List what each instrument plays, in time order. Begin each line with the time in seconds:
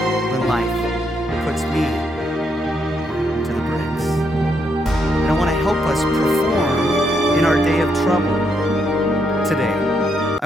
Already playing: double bass section A1, grand piano A2, cello section F#4, violin section C5 C6
0.00 viola section D#4 F#4, grand piano F#4 C5
0.41 double bass section A#1, grand piano A#2, viola section D4 F4, violin section F4 F5, cello section F4
0.83 viola section D4 F4, grand piano F4 A#4
1.29 grand piano D#2, double bass section D#2, timpani D#3, viola section D#4 G4, violin section F4 F5, cello section G4
1.65 timpani D#3
1.72 grand piano D#4, viola section D#4 G4
2.06 timpani D#3
2.14 timpani D#3, grand piano A#4
2.19 double bass section D#2, timpani D#3, viola section D#4, violin section D#4 D#5
2.40 timpani D#3
2.49 timpani D#3
2.57 timpani D#3
2.64 timpani D#3, grand piano G5
2.74 timpani D#3
2.82 timpani D#3
2.90 timpani D#3
3.00 timpani D#3
3.09 double bass section D#2, grand piano A#2, timpani D#3, viola section F4
3.18 timpani D#3
3.26 timpani D#3
3.35 timpani D#3
3.42 timpani D#3
3.50 timpani D#3, violin section A#5
3.55 timpani D#3, grand piano D#4, flute section A#4
3.67 timpani D#3
3.75 timpani D#3
3.83 timpani D#3
3.91 timpani D#3
3.98 double bass section D#2, timpani D#3, viola section G4, flute section G4, grand piano A#4, violin section G5
4.09 timpani D#3
4.17 timpani D#3
4.24 timpani D#3
4.33 timpani D#3
4.41 timpani D#3, grand piano G5
4.49 timpani D#3
4.57 timpani D#3
4.66 timpani D#3
4.73 timpani D#3
4.85 grand piano D#2, cello section D#2, double bass section D#2, timpani D#3, french horn section G3 D#4, viola section A#3 D#4, clarinet G4, violin section A#4 A#5, flute section A#4, trumpet A#4, oboe D#5, concert bass drum, crash
5.06 viola section G3 A#3, violin section G4 D#5
5.14 grand piano D#4 G4 A#4
5.26 viola section A#3 D#4, violin section A#4
5.41 grand piano D#4 G4 A#4
5.46 viola section G3 A#3, violin section G4 D#5
5.66 cello section D#2, double bass section D#2, viola section A#3 D#4, grand piano D#4 G4 A#4, violin section A#4, flute section C5
5.71 violin section C6
5.88 viola section G3 A#3, violin section G4 D#5
5.97 grand piano D#4 G4 A#4
6.08 viola section A#3 D#4, violin section A#4
6.23 grand piano D#4 G4 A#4
6.30 viola section G3 A#3, violin section G4 D#5
6.49 double bass section F1, grand piano F2, cello section F2, viola section F3 D4, french horn section G#3 D4, violin section D4 G#4 D6, clarinet G#4, trumpet G#4, flute section D5, oboe D5
6.70 viola section G#3 F4, violin section F4
6.78 grand piano D4 F4 G#4
6.90 viola section F3 D4, violin section D4 G#4
7.04 grand piano D4 F4 G#4
7.10 viola section G#3 F4, violin section F4
7.29 double bass section F1, cello section F2, viola section F3 D4, grand piano D4 F4 G#4, violin section D4 G#4
7.49 viola section G#3 F4, violin section F4
7.55 grand piano D4 F4 G#4
7.67 viola section F3, violin section D4 G#4 A#5, flute section A#4
7.72 viola section D4
7.80 grand piano D4 F4 G#4
7.87 viola section G#3 F4, violin section F4
8.07 double bass section G1, grand piano G2, cello section G2, viola section G3 D#4, french horn section D#4, violin section G4, trumpet A#4, clarinet A#4, oboe D#5
8.27 viola section A#3 G4, violin section D#4 A#4
8.33 grand piano D#4 A#4
8.47 viola section G3 D#4, violin section G4 C6, flute section C5
8.59 grand piano D#4 A#4
8.64 viola section A#3 G4, violin section D#4 A#4 D6, flute section D5
8.74 flute section D#5, violin section D#6
8.82 double bass section G1, cello section G2, french horn section G3, viola section G3 D#4, grand piano D#4 A#4, violin section G4 D6, flute section D5
8.93 flute section C5, violin section C6
9.00 flute section A#4, violin section A#5
9.05 viola section A#3 G4, violin section D#4 A#4
9.11 grand piano D#4 A#4, flute section G4, violin section G5
9.23 viola section G3 D#4, violin section G4 G#5, flute section G#4
9.37 grand piano D#4 A#4
9.42 viola section A#3 G4, violin section D#4 A#4
9.60 double bass section G1, cello section G2, grand piano G2, viola section G3 D#4, violin section G4 G5, flute section G4
9.78 viola section A#3 G4, violin section D#4 A#4
9.88 grand piano D#4 A#4
9.98 viola section G3 D#4, violin section G4, flute section D#5
10.03 violin section D#6
10.14 grand piano D#4 A#4, violin section D#4 A#4, flute section D5
10.19 viola section A#3 G4, violin section D6